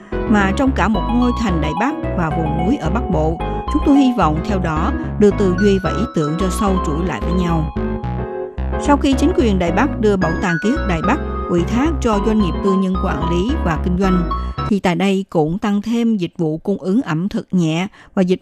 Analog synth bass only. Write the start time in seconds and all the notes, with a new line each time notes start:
0.12 F#1
0.27 B1
0.39 C#2
0.67 C#2
0.94 G#1
1.21 B1
1.49 C#2
2.03 B1
2.30 C2
2.85 C2
3.12 C2
3.40 G#1
3.67 B1
4.21 C2
4.49 C2
4.76 C#2
5.03 C#2
5.31 G#1
5.58 B1
5.85 C#2
6.40 B1
6.67 C2
7.21 C2
7.49 C2
7.76 G#1
8.03 B1
8.58 C2
8.85 C2
9.12 C#2
9.39 C#2
9.67 G#1
9.94 B1
10.21 C#2
10.76 B1
11.03 C2
11.58 C2
11.85 C2
12.12 G#1
12.39 B1
12.94 C2
13.21 C2
13.49 C#2
13.76 C#2
14.03 G#1
14.31 B1
14.58 C#2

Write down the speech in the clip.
mà trong cả một ngôi thành Đại Bắc và vùng núi ở Bắc Bộ, chúng tôi hy vọng theo đó đưa tư duy và ý tưởng cho sâu chuỗi lại với nhau. Sau khi chính quyền Đài Bắc đưa Bảo tàng ký ức Đài Bắc ủy thác cho doanh nghiệp tư nhân quản lý và kinh doanh, thì tại đây cũng tăng thêm dịch vụ cung ứng ẩm thực nhẹ và dịch